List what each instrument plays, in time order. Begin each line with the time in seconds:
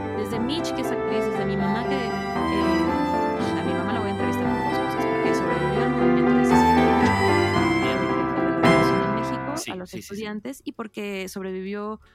Already playing: grand piano G2 D4, violin G5
0.04 cello A4
0.15 grand piano G4 B4
0.31 grand piano C2, cello E4, violin A5
0.57 grand piano C4 G4 E5, violin G5
0.84 grand piano C4 G4 E5, cello A4, violin F5
1.08 grand piano C4 G4 E5, violin E5
1.34 grand piano D2, cello G4, violin G5
1.59 grand piano G3 G4 F5, violin A5
1.84 grand piano G3 G4 F5, violin B5
2.10 grand piano G3 G4 F5
2.35 grand piano E2, cello E4, violin C6
2.60 grand piano G3 G4 E5, violin B5
2.87 grand piano F2, cello D4, violin A5
3.13 grand piano A3 F4 D5
3.39 grand piano G2, cello E4, violin G5
3.65 grand piano C4 E4 G4
3.92 grand piano G2, cello G4, violin G5
4.18 grand piano B3 D4 G4, cello B4
4.44 grand piano C2, cello G4, violin A5
4.69 grand piano C4 E4 G4, violin G5
4.97 grand piano C4 E4 G4, cello A4, violin F5
5.23 grand piano C4 E4 G4, violin E5
5.48 grand piano D2, cello B4, violin G5
5.73 grand piano B3 F4 G4, cello G4
5.98 grand piano B3 F4 G4, cello F4
6.24 grand piano B3 F4 G4, cello G4
6.50 grand piano E2, cello A4, violin A5
6.76 grand piano C4 E4 G4, violin G5
7.00 grand piano G2, cello G4, violin B5
7.28 grand piano D4 F4 G4, cello F4
7.54 grand piano C2, cello E4, violin C6
7.82 grand piano C4 E4 G4
8.09 grand piano C4 E4 G4
8.37 grand piano C4 E4 G4
8.63 grand piano C2 C3 C4 E4 G4 E5, cello E3, violin C6